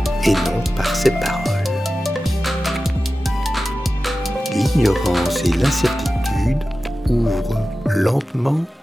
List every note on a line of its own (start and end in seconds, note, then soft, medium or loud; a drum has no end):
0.00 1.62 A3 medium
0.06 0.63 D1 loud
0.06 1.64 D3 medium
0.06 1.64 F3 medium
0.06 1.64 F4 medium
0.06 0.21 D5 medium
0.06 0.43 A5 loud
0.06 closed hi-hat medium
0.26 0.41 E5 medium
0.26 closed hi-hat medium
0.36 clap medium
0.46 0.83 F5 medium
0.46 closed hi-hat medium
0.66 1.42 D1 loud
0.66 closed hi-hat medium
0.86 1.14 D5 loud
0.86 1.62 F5 medium
0.86 clap loud
0.86 closed hi-hat medium
1.06 closed hi-hat medium
1.15 1.44 E5 medium
1.26 closed hi-hat medium
1.46 2.22 G2 loud
1.46 1.61 D5 medium
1.46 open hi-hat medium
1.65 3.24 E3 medium
1.65 3.24 G3 medium
1.65 3.24 C4 medium
1.65 3.24 G4 medium
1.65 1.80 C5 medium
1.65 2.03 A5 loud
1.65 closed hi-hat medium
1.86 2.01 E5 medium
1.86 closed hi-hat medium
2.06 2.43 D5 medium
2.06 closed hi-hat medium
2.16 cross-stick loud
2.26 2.67 C2 loud
2.26 open hi-hat medium
2.46 2.61 C5 medium
2.46 2.83 G5 medium
2.46 clap loud
2.46 closed hi-hat medium
2.66 2.77 B1 loud
2.66 3.22 E5 medium
2.66 clap medium
2.66 closed hi-hat medium
2.76 2.85 C2 loud
2.86 2.95 B1 loud
2.86 closed hi-hat medium
2.96 3.24 C2 loud
3.06 closed hi-hat medium
3.26 3.83 G1 loud
3.26 4.84 B2 medium
3.26 4.84 D3 medium
3.26 4.84 A3 medium
3.26 6.43 G4 medium
3.26 3.41 G5 medium
3.26 3.64 B5 loud
3.26 closed hi-hat medium
3.46 3.61 A5 medium
3.46 closed hi-hat medium
3.56 clap medium
3.66 4.03 B5 medium
3.66 closed hi-hat medium
3.86 4.34 G1 loud
3.86 closed hi-hat medium
4.05 4.34 B4 medium
4.05 4.82 G5 medium
4.05 clap loud
4.05 closed hi-hat medium
4.26 closed hi-hat medium
4.35 4.64 C5 medium
4.46 closed hi-hat medium
4.65 5.42 A1 loud
4.65 4.80 B4 medium
4.65 open hi-hat medium
4.86 6.44 E3 medium
4.86 6.44 A3 medium
4.86 6.44 C4 medium
4.86 5.01 A4 medium
4.86 5.23 B5 loud
4.86 closed hi-hat medium
4.96 cross-stick medium
5.06 5.21 C5 medium
5.06 closed hi-hat medium
5.16 clap medium
5.26 5.82 D5 medium
5.26 closed hi-hat medium
5.36 cross-stick loud
5.46 6.03 A1 loud
5.46 closed hi-hat medium
5.66 6.03 A5 medium
5.66 clap loud
5.66 closed hi-hat medium
5.85 6.00 E5 medium
5.85 clap medium
5.85 closed hi-hat medium
6.05 6.15 A1 loud
6.05 6.21 F5 medium
6.05 6.24 G5 medium
6.05 closed hi-hat medium
6.16 6.35 A1 loud
6.26 6.41 G5 medium
6.26 6.45 A5 medium
6.26 closed hi-hat medium
6.36 6.45 A1 loud
6.46 7.03 D1 loud
6.46 8.04 D3 medium
6.46 8.04 F3 medium
6.46 8.04 A3 medium
6.46 8.04 F4 medium
6.46 6.61 D5 medium
6.66 6.81 E5 medium
6.86 7.23 F5 medium
7.06 7.82 D1 loud
7.26 7.54 D5 medium
7.55 7.84 E5 medium
7.86 8.09 G2 loud
7.86 8.01 D5 medium
8.05 8.09 E3 medium
8.05 8.09 G3 medium
8.05 8.09 C4 medium
8.05 8.09 G4 medium
8.05 8.09 C5 medium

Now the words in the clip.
et non par ses paroles. L'ignorance et l'incertitude ouvrent lentement